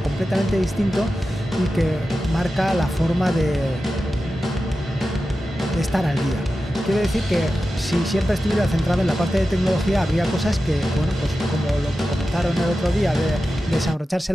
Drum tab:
CC |x---x---x---x---|x---x---x---x-x-|x---x---x---x---|x---x---x---x---|
SD |----o-------o---|----o-------o---|----o-------o---|----o-------o---|
BD |o-----o-o-----o-|o-----o-o-----o-|------o-o-----o-|o-----o-o-----o-|

CC |x---x---x---x---|x---x---x---x---|x-x-x-x-x-x-x-x-|x-x-x-x-x-x-x-x-|
SD |----o-------o---|----o-------o-o-|----o-------o---|----o-------o---|
BD |o-----o-o-----o-|o-----o-o-------|o-----ooo-o-----|o-----ooo-o-----|

CC |x-x-x-x-x-x-x-x-|x-x-x-x-x-x-x-x-|x-x-x-x-x-x-x-x-|x-x-x-x-x-x-x-x-|
SD |----o-------o---|----o-------o---|----o-------o---|----o-------o---|
BD |o-----ooo-o-----|o-----ooo-o-----|o-----ooo-o-----|o-----ooo-o-----|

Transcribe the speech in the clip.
completamente distinto y que marca la forma de, de estar al día. Quiero decir que si siempre estuviera centrado en la parte de tecnología, habría cosas que, bueno, pues como lo que comentaron el otro día de desabrocharse